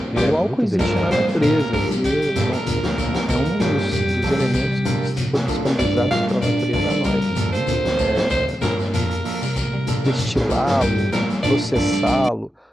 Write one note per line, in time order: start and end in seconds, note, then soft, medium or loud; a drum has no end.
0.00 0.16 C4 loud
0.15 0.29 G1 loud
0.15 0.27 D3 medium
0.15 0.27 F3 medium
0.15 0.27 G3 medium
0.15 0.25 G3 medium
0.15 0.79 A#3 medium
0.15 0.27 D4 medium
0.15 0.27 F4 medium
0.15 0.27 G4 medium
0.15 0.25 G4 medium
0.15 kick medium
0.15 snare medium
0.15 shekere medium
0.78 1.06 G2 medium
0.78 0.98 F3 medium
0.78 1.00 G3 medium
0.78 1.01 A#3 medium
0.78 0.99 A#3 medium
0.78 1.09 A#3 medium
0.78 1.01 D4 medium
0.78 0.99 D4 medium
0.78 1.02 F4 medium
0.78 1.02 A4 medium
0.78 0.99 A4 medium
0.78 1.09 A#4 loud
0.78 kick loud
0.78 crash loud
0.78 shekere medium
0.96 closed hi-hat soft
1.09 1.30 F3 medium
1.09 1.37 G3 medium
1.09 1.30 A#3 medium
1.09 1.27 C4 loud
1.09 1.30 D4 medium
1.09 1.26 C5 loud
1.09 muted clean electric guitar stroke medium
1.09 snare medium
1.09 closed hi-hat medium
1.09 shekere medium
1.27 1.49 F3 medium
1.27 snare soft
1.27 closed hi-hat soft
1.27 shekere soft
1.41 1.68 A#2 loud
1.41 1.53 A#3 medium
1.41 1.72 A#3 medium
1.41 1.53 D4 medium
1.41 1.53 F4 medium
1.41 1.54 A4 medium
1.41 1.71 A#4 loud
1.41 closed hi-hat medium
1.41 shekere loud
1.58 1.80 A3 medium
1.58 closed hi-hat soft
1.72 1.87 G2 medium
1.72 1.93 F3 medium
1.72 2.05 A#3 medium
1.72 1.93 A#3 medium
1.72 1.88 A#3 medium
1.72 2.05 D4 medium
1.72 1.93 D4 medium
1.72 2.06 F4 medium
1.72 2.06 G4 medium
1.72 1.93 A4 medium
1.72 1.88 A#4 loud
1.72 kick medium
1.72 open hi-hat medium
1.72 shekere soft
1.89 2.28 G3 medium
1.89 closed hi-hat soft
1.89 shekere medium
2.04 2.55 G3 medium
2.04 2.26 G3 medium
2.04 2.55 G4 medium
2.04 kick medium
2.04 closed hi-hat medium
2.04 shekere medium
2.22 closed hi-hat soft
2.35 2.50 G2 medium
2.35 2.52 F3 medium
2.35 2.57 G3 medium
2.35 2.52 A#3 medium
2.35 2.52 D4 medium
2.35 2.51 A4 medium
2.35 snare soft
2.35 closed hi-hat soft
2.35 shekere loud
2.52 2.71 A#3 soft
2.52 3.30 A#3 medium
2.52 2.70 D4 soft
2.52 2.70 A4 medium
2.52 3.29 A#4 medium
2.52 closed hi-hat soft
2.52 shekere soft
2.66 2.81 D2 medium
2.66 2.99 A#3 medium
2.66 2.99 D4 medium
2.66 2.99 F4 medium
2.66 3.00 A#4 medium
2.66 closed hi-hat medium
2.66 shekere medium
2.83 2.96 D2 loud
2.83 3.05 F3 medium
2.83 snare medium
2.83 closed hi-hat soft
2.98 3.12 D2 medium
2.98 3.18 F3 medium
2.98 3.18 A#3 medium
2.98 3.18 D4 medium
2.98 3.19 A4 medium
2.98 kick medium
2.98 closed hi-hat soft
2.98 shekere medium
3.14 3.37 D3 medium
3.14 snare medium
3.14 closed hi-hat soft
3.14 shekere soft
3.28 3.44 D2 medium
3.28 3.62 A#3 medium
3.28 3.63 A#4 loud
3.28 kick loud
3.28 closed hi-hat medium
3.28 shekere medium
3.45 muted fingered electric bass stroke soft
3.45 closed hi-hat soft
3.60 3.87 G2 medium
3.60 3.83 D3 medium
3.60 3.80 F3 medium
3.60 3.92 G3 medium
3.60 4.05 A#3 medium
3.60 3.81 A#3 medium
3.60 4.05 D4 medium
3.60 3.81 D4 medium
3.60 4.05 F4 medium
3.60 3.92 G4 medium
3.60 4.05 A4 medium
3.60 3.81 A4 medium
3.60 snare medium
3.60 closed hi-hat medium
3.60 shekere medium
3.77 snare soft
3.77 shekere soft
3.91 4.19 F2 loud
3.91 4.13 F3 medium
3.91 4.51 G3 medium
3.91 4.51 G4 medium
3.91 closed hi-hat medium
3.91 shekere medium
4.08 closed hi-hat soft
4.22 4.37 F3 medium
4.22 4.43 A#3 medium
4.22 4.43 D4 medium
4.22 4.44 A4 medium
4.22 kick medium
4.22 snare soft
4.22 open hi-hat medium
4.22 shekere soft
4.39 5.47 C3 loud
4.39 4.61 G3 medium
4.39 shekere medium
4.53 5.14 G3 medium
4.53 5.13 G4 medium
4.53 kick medium
4.53 closed hi-hat medium
4.53 shekere medium
4.71 4.93 G3 medium
4.85 5.05 F3 medium
4.85 5.08 A#3 medium
4.85 5.05 A#3 medium
4.85 5.08 D4 medium
4.85 5.06 D4 medium
4.85 5.09 F4 medium
4.85 5.06 A4 medium
4.85 5.09 A#4 medium
4.85 closed hi-hat medium
4.85 shekere loud
5.03 shekere soft
5.16 5.39 F3 medium
5.16 closed hi-hat medium
5.16 shekere medium
5.34 snare medium
5.48 5.70 D3 medium
5.48 5.68 F3 medium
5.48 5.60 A#3 medium
5.48 5.68 A#3 medium
5.48 5.60 D4 medium
5.48 5.69 D4 medium
5.48 5.60 F4 medium
5.48 5.60 A4 loud
5.48 5.69 A4 medium
5.48 kick medium
5.48 closed hi-hat medium
5.48 shekere medium
5.65 snare medium
5.65 closed hi-hat soft
5.65 shekere soft
5.79 6.06 G2 medium
5.79 6.01 G3 medium
5.79 6.02 A#3 medium
5.79 6.02 D4 medium
5.79 6.10 D4 medium
5.79 6.03 F4 medium
5.79 6.03 A4 medium
5.79 6.09 D5 loud
5.79 kick loud
5.79 closed hi-hat medium
5.79 shekere medium
5.96 closed hi-hat soft
6.10 6.31 F3 medium
6.10 6.38 G3 loud
6.10 6.31 A#3 medium
6.10 6.31 D4 medium
6.10 6.26 F4 loud
6.10 6.31 A4 medium
6.10 6.25 F5 loud
6.10 snare medium
6.10 closed hi-hat medium
6.10 shekere medium
6.28 6.49 G3 medium
6.28 snare soft
6.28 closed hi-hat soft
6.28 shekere soft
6.42 6.69 A#2 medium
6.42 6.54 A#3 medium
6.42 6.54 D4 medium
6.42 6.72 D4 medium
6.42 6.54 F4 medium
6.42 6.55 A#4 medium
6.42 6.72 D5 loud
6.42 closed hi-hat medium
6.42 shekere loud
6.59 6.80 A3 medium
6.59 closed hi-hat soft
6.73 6.88 G2 loud
6.73 6.93 F3 medium
6.73 7.06 A#3 medium
6.73 6.94 A#3 medium
6.73 7.03 D4 medium
6.73 7.07 D4 medium
6.73 6.94 D4 medium
6.73 7.07 F4 medium
6.73 7.07 A4 loud
6.73 6.94 A4 medium
6.73 7.03 D5 loud
6.73 kick medium
6.73 open hi-hat medium
6.73 shekere soft
6.90 7.30 G3 medium
6.90 closed hi-hat soft
6.90 shekere medium
7.04 7.27 G3 medium
7.04 7.50 A#3 medium
7.04 7.50 A#4 loud
7.04 kick medium
7.04 closed hi-hat medium
7.04 shekere medium
7.21 closed hi-hat soft
7.36 7.51 G2 medium
7.36 7.53 F3 medium
7.36 7.58 G3 medium
7.36 7.52 A#3 medium
7.36 7.52 D4 medium
7.36 7.51 A4 medium
7.36 closed hi-hat soft
7.36 shekere medium
7.52 7.71 A#3 soft
7.52 8.28 C4 medium
7.52 7.71 D4 soft
7.52 7.71 A4 soft
7.52 8.26 C5 medium
7.52 closed hi-hat soft
7.52 shekere soft
7.67 7.82 D2 loud
7.67 8.00 A#3 medium
7.67 8.00 D4 medium
7.67 8.01 F4 medium
7.67 8.01 A4 medium
7.67 closed hi-hat medium
7.67 shekere medium
7.84 7.97 D2 loud
7.84 8.06 F3 medium
7.84 snare medium
7.84 closed hi-hat soft
7.98 8.14 D2 medium
7.98 8.19 F3 medium
7.98 8.19 A#3 medium
7.98 8.19 D4 medium
7.98 8.19 A4 medium
7.98 kick medium
7.98 closed hi-hat soft
7.98 shekere medium
8.15 8.38 D3 medium
8.15 snare medium
8.15 closed hi-hat soft
8.15 shekere soft
8.30 8.45 D2 loud
8.30 8.46 C4 medium
8.30 8.45 C5 loud
8.30 kick loud
8.30 closed hi-hat medium
8.30 shekere medium
8.48 muted fingered electric bass stroke soft
8.48 closed hi-hat soft
8.61 8.89 G2 medium
8.61 8.83 D3 medium
8.61 8.81 F3 medium
8.61 9.06 A#3 medium
8.61 8.82 A#3 medium
8.61 8.77 A#3 medium
8.61 9.06 D4 medium
8.61 8.82 D4 medium
8.61 9.07 F4 medium
8.61 8.82 A4 medium
8.61 8.76 A#4 medium
8.61 9.07 A#4 medium
8.61 snare medium
8.61 closed hi-hat medium
8.61 shekere medium
8.79 snare soft
8.79 shekere soft
8.93 9.21 F2 loud
8.93 9.13 F3 medium
8.93 9.15 F3 medium
8.93 9.13 A#3 medium
8.93 9.53 A#3 medium
8.93 9.14 D4 medium
8.93 9.14 A4 medium
8.93 9.53 A#4 medium
8.93 closed hi-hat medium
8.93 shekere medium
9.11 closed hi-hat soft
9.24 9.44 F3 medium
9.24 9.40 F3 loud
9.24 9.45 A#3 medium
9.24 9.45 D4 medium
9.24 9.45 A4 medium
9.24 open hi-hat medium
9.24 shekere soft
9.42 10.22 C3 loud
9.42 9.63 G3 medium
9.42 shekere medium
9.56 10.16 A#3 medium
9.56 10.16 A#4 medium
9.56 kick medium
9.56 closed hi-hat medium
9.56 shekere medium
9.73 9.95 G3 medium
9.87 10.04 F3 medium
9.87 10.10 A#3 medium
9.87 10.04 A#3 medium
9.87 10.10 D4 medium
9.87 10.03 D4 medium
9.87 10.10 F4 medium
9.87 10.10 A4 medium
9.87 10.03 A4 medium
9.87 closed hi-hat medium
9.87 shekere medium
10.04 10.22 D4 soft
10.04 10.22 A4 soft
10.04 snare soft
10.04 shekere soft
10.18 10.40 F3 medium
10.18 closed hi-hat medium
10.18 shekere medium
10.36 10.49 A#2 medium
10.36 kick medium
10.36 snare medium
10.49 10.66 A2 medium
10.49 10.72 D3 medium
10.49 10.70 F3 medium
10.49 10.61 A#3 medium
10.49 10.70 A#3 medium
10.49 10.62 D4 medium
10.49 10.70 D4 medium
10.49 10.62 F4 medium
10.49 10.70 A4 medium
10.49 10.62 A#4 medium
10.49 kick medium
10.49 closed hi-hat medium
10.49 shekere medium
10.67 10.81 G2 medium
10.67 snare medium
10.67 closed hi-hat soft
10.67 shekere soft
10.81 11.08 G2 medium
10.81 11.03 G3 medium
10.81 11.11 G3 medium
10.81 11.04 A#3 medium
10.81 11.04 D4 medium
10.81 11.05 F4 medium
10.81 11.11 G4 medium
10.81 11.05 A4 medium
10.81 kick loud
10.81 closed hi-hat medium
10.81 shekere medium
10.98 closed hi-hat soft
11.12 11.32 F3 medium
11.12 11.40 G3 loud
11.12 11.26 A#3 medium
11.12 11.33 A#3 medium
11.12 11.33 D4 medium
11.12 11.33 A4 medium
11.12 11.27 A#4 loud
11.12 snare medium
11.12 closed hi-hat medium
11.12 shekere medium
11.29 11.51 F3 medium
11.29 snare soft
11.29 closed hi-hat soft
11.29 shekere soft
11.43 11.71 A#2 medium
11.43 11.64 F3 medium
11.43 11.56 A#3 medium
11.43 11.64 A#3 medium
11.43 11.56 D4 medium
11.43 11.64 D4 medium
11.43 11.59 D4 medium
11.43 11.56 F4 medium
11.43 11.64 A4 medium
11.43 11.56 A#4 medium
11.43 11.58 D5 loud
11.43 closed hi-hat medium
11.43 shekere medium
11.61 11.82 A3 medium
11.61 closed hi-hat soft
11.74 11.90 G2 loud
11.74 11.95 F3 medium
11.74 12.08 A#3 medium
11.74 11.95 A#3 medium
11.74 12.08 D4 medium
11.74 11.95 D4 medium
11.74 12.29 D4 medium
11.74 12.08 F4 medium
11.74 11.95 A4 medium
11.74 12.08 A4 medium
11.74 12.29 D5 loud
11.74 kick medium
11.74 open hi-hat medium
11.74 shekere soft
11.92 12.29 G3 medium
11.92 closed hi-hat soft
11.92 shekere medium
12.06 12.28 G3 medium
12.06 kick medium
12.06 closed hi-hat medium
12.06 shekere medium
12.24 closed hi-hat soft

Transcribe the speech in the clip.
Porque é o álcool existe delicado. na natureza. Ele é, é, é um dos, dos, elementos disponibilizados pela natureza a nós. Uhum. É, destilá-lo, processá-lo,